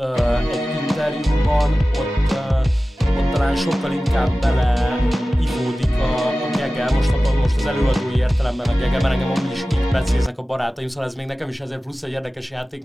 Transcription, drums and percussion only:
0.18 kick loud
0.18 closed hi-hat medium
0.53 closed hi-hat medium
0.89 snare loud
0.89 clap loud
0.89 closed hi-hat medium
1.24 closed hi-hat medium
1.45 kick medium
1.60 closed hi-hat medium
1.80 kick loud
1.95 closed hi-hat medium
2.29 snare loud
2.29 clap medium
2.29 closed hi-hat medium
2.50 kick loud
2.64 kick loud
2.64 open hi-hat medium
3.00 kick loud
3.00 closed hi-hat medium
3.36 kick medium
3.36 closed hi-hat medium
3.71 snare loud
3.71 clap medium
3.71 closed hi-hat loud
4.06 kick medium
4.06 closed hi-hat medium
4.27 kick medium
4.43 closed hi-hat loud
4.63 kick medium
4.77 closed hi-hat medium
5.11 snare loud
5.11 clap medium
5.11 closed hi-hat medium
5.33 kick medium
5.47 snare soft
5.47 open hi-hat medium
5.83 kick loud
5.83 closed hi-hat medium
6.18 closed hi-hat medium
6.54 snare loud
6.54 clap medium
6.54 closed hi-hat medium
6.88 closed hi-hat medium
7.09 kick medium
7.25 closed hi-hat medium
7.45 kick loud
7.59 closed hi-hat medium
7.94 snare loud
7.94 clap medium
7.94 closed hi-hat medium
8.15 kick medium
8.29 kick medium
8.29 open hi-hat medium
8.65 kick loud
8.65 closed hi-hat medium
9.00 kick medium
9.00 closed hi-hat medium
9.36 snare loud
9.36 clap medium
9.36 closed hi-hat medium
9.71 kick medium
9.71 closed hi-hat medium
9.92 kick medium
10.07 closed hi-hat medium

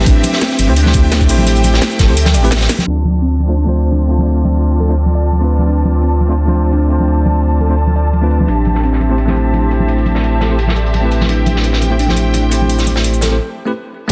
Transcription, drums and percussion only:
0.06 kick loud
0.06 closed hi-hat medium
0.23 closed hi-hat medium
0.23 ride medium
0.23 high conga medium
0.23 shaker medium
0.33 snare soft
0.41 snare loud
0.41 closed hi-hat medium
0.51 snare soft
0.51 shaker soft
0.59 closed hi-hat medium
0.59 ride medium
0.59 high conga medium
0.59 shaker medium
0.76 closed hi-hat loud
0.76 closed hi-hat medium
0.86 snare soft
0.86 high conga medium
0.93 kick loud
0.93 closed hi-hat medium
0.93 ride medium
0.93 shaker medium
1.12 snare loud
1.12 closed hi-hat loud
1.12 high conga medium
1.21 kick medium
1.21 shaker soft
1.29 closed hi-hat medium
1.29 open hi-hat medium
1.29 ride medium
1.29 shaker medium
1.38 high conga medium
1.47 closed hi-hat loud
1.47 closed hi-hat medium
1.55 closed hi-hat soft
1.55 shaker soft
1.64 closed hi-hat medium
1.64 ride medium
1.64 high conga medium
1.64 shaker medium
1.74 snare medium
1.81 snare loud
1.81 closed hi-hat medium
1.91 shaker soft
1.99 kick medium
1.99 snare medium
1.99 closed hi-hat medium
1.99 ride medium
1.99 high conga medium
1.99 shaker medium
2.17 closed hi-hat medium
2.17 closed hi-hat loud
2.25 snare soft
2.25 high conga medium
2.25 shaker soft
2.34 closed hi-hat medium
2.34 ride medium
2.34 shaker medium
2.44 closed hi-hat soft
2.51 snare medium
2.51 snare loud
2.51 closed hi-hat medium
2.51 closed hi-hat loud
2.51 high conga medium
2.56 snare medium
2.56 closed hi-hat medium
2.61 snare loud
2.61 closed hi-hat medium
2.61 shaker soft
2.69 snare loud
2.69 closed hi-hat medium
2.69 open hi-hat medium
2.69 ride medium
2.69 shaker medium
2.78 snare soft
2.78 high conga loud
2.87 closed hi-hat medium
2.87 crash medium
3.05 high conga medium
3.05 shaker medium
3.22 closed hi-hat medium
3.40 closed hi-hat medium
3.40 high conga medium
3.40 shaker medium
3.57 closed hi-hat medium
3.66 high conga medium
3.75 closed hi-hat medium
3.75 shaker medium
3.92 closed hi-hat medium
3.92 high conga medium
4.10 closed hi-hat medium
4.10 shaker medium
4.18 high conga medium
4.27 closed hi-hat medium
4.45 closed hi-hat medium
4.45 high conga medium
4.45 shaker medium
4.62 closed hi-hat medium
4.80 closed hi-hat medium
4.80 high conga medium
4.80 shaker medium
4.98 closed hi-hat medium
5.06 high conga medium
5.15 closed hi-hat medium
5.15 shaker medium
5.32 closed hi-hat medium
5.32 high conga medium
5.50 closed hi-hat medium
5.50 shaker medium
5.59 high conga medium
5.68 closed hi-hat medium
5.85 closed hi-hat medium
5.85 high conga medium
5.85 shaker medium
6.03 closed hi-hat medium
6.20 closed hi-hat medium
6.20 high conga medium
6.20 shaker medium
6.38 closed hi-hat medium
6.48 high conga medium
6.55 closed hi-hat medium
6.55 shaker medium
6.73 closed hi-hat medium
6.73 high conga medium
6.90 closed hi-hat medium
6.90 shaker medium
7.00 high conga medium
7.08 closed hi-hat medium
7.17 shaker soft
7.26 closed hi-hat medium
7.26 high conga loud
7.26 shaker medium
7.43 closed hi-hat medium
7.60 closed hi-hat medium
7.60 high conga medium
7.60 shaker soft
7.78 closed hi-hat medium
7.87 high conga medium
7.96 closed hi-hat medium
7.96 shaker medium
8.13 closed hi-hat medium
8.13 high conga medium
8.31 closed hi-hat medium
8.31 shaker medium
8.40 high conga medium
8.48 closed hi-hat medium
8.65 closed hi-hat medium
8.65 high conga medium
8.65 shaker medium
8.75 snare soft
8.83 closed hi-hat medium
8.93 snare soft
9.00 closed hi-hat medium
9.00 high conga medium
9.00 shaker soft
9.18 closed hi-hat medium
9.27 snare soft
9.27 high conga medium
9.36 closed hi-hat medium
9.36 shaker medium
9.53 closed hi-hat medium
9.53 high conga medium
9.71 closed hi-hat medium
9.71 shaker medium
9.80 high conga medium
9.88 closed hi-hat medium
9.98 closed hi-hat soft
10.06 closed hi-hat medium
10.06 high conga medium
10.06 shaker medium
10.15 snare soft
10.24 closed hi-hat medium
10.41 snare soft
10.41 closed hi-hat medium
10.41 high conga medium
10.41 shaker medium
10.59 closed hi-hat medium
10.67 snare soft
10.67 high conga medium
10.76 closed hi-hat medium
10.76 shaker medium
10.86 closed hi-hat soft
10.94 closed hi-hat medium
10.94 high conga medium
11.11 closed hi-hat medium
11.11 shaker medium
11.21 snare soft
11.21 high conga medium
11.29 closed hi-hat medium
11.46 closed hi-hat medium
11.46 high conga medium
11.46 shaker medium
11.56 snare soft
11.64 closed hi-hat medium
11.73 snare soft
11.82 closed hi-hat medium
11.82 high conga medium
11.82 shaker medium
11.99 closed hi-hat medium
12.08 snare soft
12.08 high conga medium
12.16 closed hi-hat medium
12.16 shaker medium
12.34 closed hi-hat medium
12.34 high conga soft
12.51 closed hi-hat medium
12.51 shaker medium
12.61 high conga medium
12.69 closed hi-hat medium
12.79 snare soft
12.79 shaker soft
12.87 closed hi-hat medium
12.87 high conga medium
12.87 shaker medium
12.96 snare medium
13.04 closed hi-hat medium
13.14 shaker soft
13.21 snare soft
13.21 closed hi-hat medium
13.21 high conga medium
13.21 shaker medium

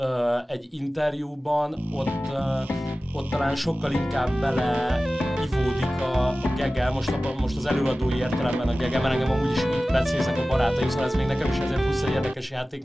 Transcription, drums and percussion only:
1.77 long guiro medium
2.08 high conga medium
2.08 short guiro medium
2.24 short guiro medium
2.38 high conga medium
2.38 long guiro medium
2.70 high conga medium
2.70 short guiro medium
2.86 short guiro medium
3.01 long guiro medium
3.33 high conga medium
3.33 short guiro medium
3.48 short guiro medium
3.64 long guiro medium
3.95 high conga medium
3.95 short guiro medium
4.11 short guiro medium
4.27 bombo low medium
4.27 high timbale medium
4.27 long guiro medium
4.58 bombo rim medium
4.58 high conga medium
4.58 high timbale medium
4.58 short guiro medium
4.74 high timbale medium
4.74 short guiro medium
4.89 bombo low medium
4.89 high timbale medium
4.89 long guiro medium
5.20 bombo rim medium
5.20 high conga medium
5.20 high timbale medium
5.20 low timbale medium
5.20 short guiro medium
5.37 high timbale medium
5.37 short guiro medium
5.52 bombo low medium
5.52 high timbale medium
5.52 long guiro medium
5.83 bombo rim medium
5.83 high conga medium
5.83 high timbale medium
5.83 short guiro medium
5.99 high timbale medium
5.99 short guiro medium
6.14 bombo low medium
6.14 high timbale medium
6.14 long guiro medium
6.45 bombo low medium
6.45 bombo rim medium
6.45 high conga medium
6.45 high timbale medium
6.45 low timbale medium
6.45 short guiro medium
6.61 high timbale medium
6.61 short guiro medium
6.76 bombo low medium
6.76 high timbale medium
6.76 long guiro medium
7.08 bombo rim medium
7.08 high conga medium
7.08 high timbale medium
7.08 short guiro medium
7.23 high timbale medium
7.23 short guiro medium
7.39 bombo low medium
7.39 high timbale medium
7.39 long guiro medium
7.70 bombo rim medium
7.70 high conga medium
7.70 high timbale medium
7.70 low timbale medium
7.70 short guiro medium
7.86 high timbale medium
7.86 short guiro medium
8.01 bombo low medium
8.01 high timbale medium
8.01 long guiro medium
8.11 high timbale medium
8.21 high timbale medium
8.32 bombo rim medium
8.32 high conga medium
8.32 high timbale medium
8.32 short guiro medium
8.42 low timbale loud
8.49 short guiro medium
8.53 high timbale loud
8.63 bombo low medium
8.63 low timbale medium
8.63 long guiro medium
8.74 low timbale medium
8.80 bombo rim medium
8.80 low timbale medium
8.94 bombo rim medium
8.94 high conga medium
8.94 low timbale medium
8.94 short guiro medium
9.11 short guiro medium
9.15 low timbale medium
9.26 bombo low medium
9.26 high timbale medium
9.26 long guiro medium
9.57 bombo rim medium
9.57 high conga medium
9.57 high timbale medium
9.57 short guiro medium
9.73 high timbale medium
9.73 short guiro medium
9.89 bombo low medium
9.89 high conga medium
9.89 high timbale medium
9.89 long guiro medium
10.20 bombo rim medium
10.20 high conga medium
10.20 high timbale medium
10.20 short guiro medium
10.35 high timbale medium
10.35 short guiro medium
10.51 bombo low medium
10.51 high timbale medium
10.51 long guiro medium
10.83 bombo rim medium
10.83 high conga medium
10.83 high timbale medium
10.83 short guiro medium
10.99 high timbale medium
10.99 short guiro medium
11.14 bombo low medium
11.14 high conga medium
11.14 high timbale medium
11.14 long guiro medium
11.45 bombo low medium
11.45 bombo rim medium
11.45 high conga medium
11.45 high timbale medium
11.45 short guiro medium
11.61 high timbale medium
11.61 short guiro medium
11.76 bombo low medium
11.76 high timbale medium
11.76 long guiro medium
12.07 bombo rim medium
12.07 high conga medium
12.07 high timbale medium
12.07 short guiro medium
12.23 high timbale medium
12.23 short guiro medium

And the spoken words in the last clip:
egy interjúban ott, ott talán sokkal inkább bele ivódik a, a gege, most, a, most az előadói értelemben a gege, mert engem amúgy is így becéznek a barátaim, szóval ez még nekem is ezért plusz egy érdekes játék,